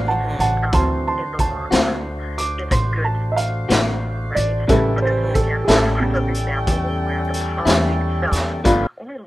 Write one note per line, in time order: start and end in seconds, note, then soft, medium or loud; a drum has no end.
0.00 0.36 A1 medium
0.00 0.69 A3 medium
0.00 0.69 D4 medium
0.00 0.69 F#4 medium
0.00 0.69 C5 medium
0.08 0.38 F#5 medium
0.08 0.39 A5 medium
0.39 0.70 A1 medium
0.39 0.71 F#5 medium
0.39 0.72 A5 medium
0.39 closed hi-hat medium
0.72 1.68 D2 medium
0.72 1.17 E3 soft
0.72 1.17 F#3 soft
0.72 4.65 A3 medium
0.72 1.17 C4 soft
0.72 4.65 D4 medium
0.72 4.65 F#4 medium
0.72 4.65 C5 medium
0.72 1.04 A5 medium
0.72 1.06 C6 medium
0.72 kick loud
0.72 closed hi-hat medium
1.07 1.37 A5 medium
1.07 1.39 C6 medium
1.39 1.72 A5 medium
1.39 kick medium
1.39 closed hi-hat medium
1.71 2.67 D2 medium
1.71 1.92 D3 medium
1.71 1.92 A3 medium
1.71 1.92 C4 medium
1.71 1.91 F#4 medium
1.71 snare loud
1.71 closed hi-hat medium
2.38 2.70 D6 medium
2.38 closed hi-hat medium
2.71 3.66 A1 medium
2.71 3.04 C6 medium
2.71 kick medium
2.71 closed hi-hat medium
3.04 3.36 A5 medium
3.32 3.36 E5 soft
3.36 4.33 F5 medium
3.36 closed hi-hat medium
3.69 4.32 A1 medium
3.69 3.90 D3 medium
3.69 3.90 A3 medium
3.69 3.90 C4 soft
3.69 3.89 F#4 medium
3.69 snare loud
3.69 closed hi-hat medium
4.35 4.67 A1 medium
4.35 4.68 D5 medium
4.35 closed hi-hat medium
4.67 5.64 A1 medium
4.67 4.88 A2 medium
4.67 5.63 C#3 soft
4.67 4.89 G3 medium
4.67 5.64 G3 soft
4.67 8.61 G3 medium
4.67 8.60 C#4 medium
4.67 8.61 C#4 medium
4.67 4.89 C#4 medium
4.67 8.61 E4 medium
4.67 4.89 E4 medium
4.67 8.60 A4 medium
4.67 8.61 A4 medium
4.67 5.01 A4 medium
4.67 5.64 B4 medium
4.67 8.60 G5 medium
4.67 kick loud
4.67 closed hi-hat medium
5.02 5.34 C5 medium
5.35 5.67 A4 medium
5.35 kick medium
5.35 closed hi-hat medium
5.65 6.63 A1 medium
5.65 5.88 E4 medium
5.65 5.68 G#4 medium
5.65 closed hi-hat medium
5.69 5.89 A2 soft
5.69 5.89 G3 medium
5.69 5.88 C#4 medium
5.69 6.32 A4 medium
5.69 snare loud
6.00 6.30 C#3 soft
6.00 6.30 G3 soft
6.00 6.31 B3 soft
6.34 closed hi-hat medium
6.67 7.62 E2 medium
6.67 kick medium
6.67 closed hi-hat medium
7.34 closed hi-hat medium
7.65 8.28 E2 medium
7.65 7.87 A2 medium
7.65 7.86 G3 medium
7.65 7.86 C#4 medium
7.65 7.85 E4 medium
7.65 snare loud
7.65 closed hi-hat medium
8.32 8.62 E2 medium
8.32 snare soft
8.32 closed hi-hat medium
8.63 8.87 G1 medium
8.63 8.87 F3 soft
8.63 8.84 G3 medium
8.63 8.87 G3 medium
8.63 8.87 A3 soft
8.63 8.87 B3 soft
8.63 8.85 D4 medium
8.63 8.87 D#4 medium
8.63 8.87 F4 medium
8.63 8.85 F4 medium
8.63 8.87 G4 medium
8.63 8.87 B4 medium
8.63 8.85 B4 medium
8.63 8.87 F5 medium
8.63 kick loud
8.63 closed hi-hat medium